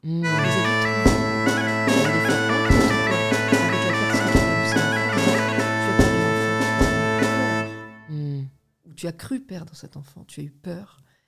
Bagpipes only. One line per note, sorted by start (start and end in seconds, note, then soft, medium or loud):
0.24 7.61 A2 medium
0.24 7.61 A3 medium
0.24 7.61 E4 medium
0.24 0.39 B4 medium
0.39 0.44 D5 medium
0.44 0.65 C#5 medium
0.65 0.85 D5 medium
0.85 1.46 E5 medium
1.46 1.58 F#5 medium
1.58 1.67 F#5 medium
1.58 1.61 G#5 medium
1.67 1.88 E5 medium
1.88 2.05 C#5 medium
2.05 2.25 E5 medium
2.05 2.09 F#5 medium
2.25 2.29 G#5 medium
2.29 2.49 F#5 medium
2.49 2.65 D5 medium
2.65 2.90 E5 medium
2.65 2.69 F#5 medium
2.90 3.07 D5 loud
3.07 3.11 E5 medium
3.11 3.31 C#5 medium
3.31 3.48 B4 medium
3.48 3.69 B4 medium
3.48 3.52 C#5 medium
3.69 3.90 C#5 medium
3.69 3.73 E5 medium
3.90 4.10 D5 medium
3.90 3.93 E5 medium
4.10 4.20 E5 medium
4.10 4.13 F#5 medium
4.20 4.28 F#5 medium
4.28 4.72 E5 medium
4.72 4.76 G#5 medium
4.76 4.93 F#5 medium
4.93 5.09 E5 medium
4.93 4.96 G#5 medium
5.09 5.18 D5 medium
5.09 5.12 F#5 medium
5.18 5.35 C#5 medium
5.35 5.39 E5 medium
5.39 5.48 B4 medium
5.48 5.59 B4 medium
5.48 5.52 C#5 medium
5.59 7.19 A4 medium
7.19 7.23 B4 medium
7.23 7.61 A4 medium